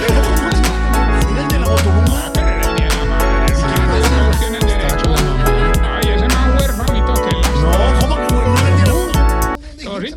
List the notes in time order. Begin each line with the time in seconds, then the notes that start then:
Already playing: A3 F#4
0.08 A1 E3 C#4 E4 F#4 A4, kick, closed hi-hat
0.24 closed hi-hat
0.37 closed hi-hat
0.52 A1 F#4, kick
0.65 snare, clap, closed hi-hat
0.93 C#4 E4 F#4 A4, closed hi-hat
1.08 C#4 E4 F#4 G#4
1.22 B4, kick, closed hi-hat
1.50 kick, closed hi-hat
1.65 E2 C#5, closed hi-hat
1.78 snare, clap, closed hi-hat
2.07 kick, open hi-hat
2.34 F#1 A3 C#4 E4 F#4 A4 E5, kick, closed hi-hat
2.63 A4, closed hi-hat
2.78 F#1, kick
2.91 snare, clap, closed hi-hat
3.20 C#4 E4 F#4 A4 C#5, closed hi-hat
3.48 C#5, kick, closed hi-hat
3.63 C#4 E4 F#4 A4
3.76 kick, closed hi-hat
3.91 C#2 A4
4.05 B4, snare, clap, closed hi-hat
4.33 A4, kick, open hi-hat
4.61 E1 D3 G#3 B3 D4 E4 G#4, kick, closed hi-hat
4.89 closed hi-hat
5.04 E1 F#4, kick
5.18 snare, clap, closed hi-hat
5.46 B3 D4 E4 G#4, closed hi-hat
5.61 B3 D4 E4 G#4
5.74 kick, closed hi-hat
6.02 G#4, kick, closed hi-hat
6.18 B1
6.31 snare, clap, closed hi-hat
6.59 kick, open hi-hat
6.88 B1 A3 B3 D4 F#4 A4 C#5, kick, closed hi-hat
7.16 B4, closed hi-hat
7.31 B1, kick
7.44 snare, clap, closed hi-hat
7.72 B3 D4 F#4 A4 D5, closed hi-hat
8.01 D5, kick, closed hi-hat
8.16 B3 D4 F#4 A4
8.29 kick, closed hi-hat
8.44 F#2 B4
8.57 C#5, snare, clap, closed hi-hat
8.86 B4, kick, open hi-hat
9.14 A1 E3 A3 C#4 E4 F#4 A4, kick, closed hi-hat
9.29 closed hi-hat
9.42 closed hi-hat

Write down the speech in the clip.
Pero, ¿cómo se- ¿Era el de la motobomba? No, pero era el día de la madre, ¿qué hermano. ahora todos tienen Estaba derecho. con la mamá. Ay, ese man huérfano y todo, que lástima. No, ¿cómo que no era el de la ¿Cómo? No, no, no.